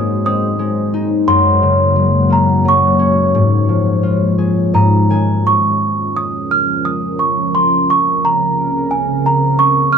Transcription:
Already playing: harp G#2 D#3 G#3 A#3 C#4, ambient pad G#3 D#4 C5, celesta D#6
0.26 harp C4, celesta D#6
0.59 harp G#3
0.94 harp D#4
1.28 harp F#2, ambient pad A#3 F#4 C#5, celesta C6
1.62 harp C#3
1.96 harp F#3
2.30 harp A#3, celesta A#5
2.65 harp F#3, celesta C#6
2.99 harp C#4
3.35 harp G#2
3.69 harp F3
4.03 harp F4
4.38 harp G#4
4.74 harp G#2 D#5, celesta A#5
5.10 harp D#3 G#5
5.47 ambient pad F3 C#4 A#4, celesta C#6
6.17 celesta D#6
6.51 celesta F6
6.85 celesta D#6
7.19 celesta C#6
7.55 ambient pad C#3 C4 A#4, celesta C6
7.90 celesta C#6
8.25 celesta A#5
8.91 celesta G#5
9.26 celesta A#5
9.59 celesta C#6
9.93 celesta F6

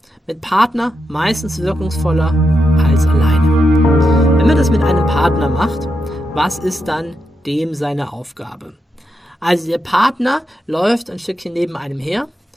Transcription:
0.36 synth drone D#2 D#3, ambient pad D#3
1.12 ambient pad D#4
1.21 ambient pad A#3
3.84 church bells C#3 A#4
4.34 ambient pad D#2
4.83 church bells G#4
5.01 ambient pad B2
6.09 ambient pad F#3 C#4
6.81 church bells F#3

